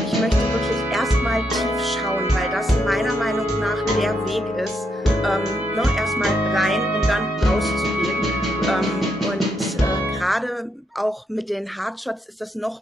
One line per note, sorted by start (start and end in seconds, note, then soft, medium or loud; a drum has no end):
0.00 0.28 B1 medium
0.00 0.29 E3 medium
0.00 0.29 B3 medium
0.00 0.29 C#4 medium
0.00 0.30 G#4 medium
0.00 0.32 C#5 soft
0.00 0.12 D#5 soft
0.00 0.33 F#5 medium
0.00 0.11 G#5 medium
0.12 0.50 B4 soft
0.12 0.49 E5 medium
0.12 snare medium
0.30 1.07 C#2 medium
0.30 1.46 C#3 soft
0.30 3.83 E3 medium
0.30 1.36 B3 medium
0.30 2.66 B3 medium
0.30 3.84 C#4 medium
0.30 0.38 D#4 medium
0.30 1.47 E4 medium
0.30 1.37 G#4 medium
0.30 2.66 G#4 medium
0.30 1.37 C#5 medium
0.30 kick loud
0.30 crash medium
0.34 1.39 E4 medium
0.34 1.47 G#4 medium
0.34 1.09 B4 medium
0.72 closed hi-hat soft
1.11 2.65 B1 medium
1.11 1.51 C#5 medium
1.11 kick medium
1.11 closed hi-hat medium
1.49 2.55 B3 medium
1.49 2.55 E4 medium
1.49 2.66 E4 medium
1.49 2.56 G#4 medium
1.49 2.66 G#4 medium
1.49 1.57 D#5 medium
1.49 cross-stick medium
1.49 closed hi-hat medium
1.53 2.27 B4 medium
1.58 2.59 E5 medium
1.90 closed hi-hat soft
2.30 2.70 F#4 medium
2.30 kick medium
2.30 closed hi-hat medium
2.68 3.44 A1 medium
2.68 3.83 C#3 medium
2.68 3.73 A3 medium
2.68 4.64 C#4 medium
2.68 3.74 E4 medium
2.68 4.63 E4 medium
2.68 3.74 G#4 medium
2.68 6.21 G#4 medium
2.68 4.63 G#4 medium
2.68 2.76 B4 medium
2.68 kick loud
2.68 closed hi-hat medium
2.77 3.78 C#5 medium
3.10 closed hi-hat soft
3.48 3.84 G#1 medium
3.48 closed hi-hat medium
3.85 4.62 G#1 medium
3.85 5.01 G#2 medium
3.85 5.05 F#3 medium
3.85 4.91 A3 medium
3.85 4.92 F#4 medium
3.85 4.93 G#4 medium
3.85 3.94 A4 medium
3.85 5.05 C5 medium
3.85 cross-stick medium
3.85 closed hi-hat medium
3.95 4.96 C5 medium
4.27 4.63 D#5 medium
4.27 closed hi-hat soft
4.66 5.03 G#5 medium
4.66 closed hi-hat medium
5.05 5.81 G#1 medium
5.05 6.20 G#2 medium
5.05 6.23 E3 medium
5.05 6.10 G#3 medium
5.05 7.40 G#3 medium
5.05 6.11 C#4 medium
5.05 6.23 C#4 medium
5.05 6.11 E4 medium
5.05 6.21 E4 medium
5.05 6.21 G#4 medium
5.05 5.82 B4 medium
5.05 6.12 C#5 medium
5.05 kick loud
5.05 closed hi-hat medium
5.46 closed hi-hat soft
5.84 6.21 F#1 medium
5.84 6.23 C#5 medium
5.84 kick medium
5.84 closed hi-hat medium
6.24 6.99 G#1 medium
6.24 7.39 G#2 medium
6.24 7.41 D#3 medium
6.24 7.29 G#3 medium
6.24 7.41 C4 medium
6.24 7.29 D#4 medium
6.24 7.42 F#4 medium
6.24 7.30 F#4 medium
6.24 7.40 F#4 medium
6.24 7.39 C5 medium
6.24 7.30 C5 medium
6.24 7.44 D#5 loud
6.24 cross-stick medium
6.24 closed hi-hat medium
6.63 closed hi-hat soft
7.03 kick medium
7.03 closed hi-hat medium
7.41 8.17 C#2 medium
7.41 8.57 C#3 medium
7.41 9.77 E3 medium
7.41 8.47 G#3 medium
7.41 9.77 B3 medium
7.41 8.47 C#4 medium
7.41 9.77 C#4 soft
7.41 7.49 D#4 soft
7.41 9.36 E4 medium
7.41 9.77 G#4 medium
7.41 9.36 G#4 medium
7.41 8.48 B4 medium
7.41 kick loud
7.41 snare soft
7.45 9.37 C#5 medium
7.50 8.51 E4 medium
7.64 snare soft
7.83 snare medium
8.03 snare soft
8.22 9.75 B1 medium
8.22 snare medium
8.42 snare medium
8.59 9.65 G#3 medium
8.59 9.65 C#4 medium
8.59 9.66 E4 medium
8.59 9.66 B4 medium
8.59 snare medium
8.82 snare medium
9.01 snare medium
9.21 snare medium
9.40 snare medium
9.60 snare medium
9.79 10.16 C#2 medium
9.79 10.16 E3 medium
9.79 10.15 G#3 medium
9.79 10.15 B3 soft
9.79 10.15 C#4 medium
9.79 10.16 E4 medium
9.79 10.16 G#4 medium
9.79 10.16 B4 medium
9.79 10.16 C#5 medium
9.79 kick medium
9.79 crash medium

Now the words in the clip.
ich möchte wirklich erstmal tief schauen, weil das meiner Meinung nach der Weg ist, ähm, ne, erstmal rein, um dann rauszugehen. Ähm, und äh, gerade auch mit den Hardshots ist das noch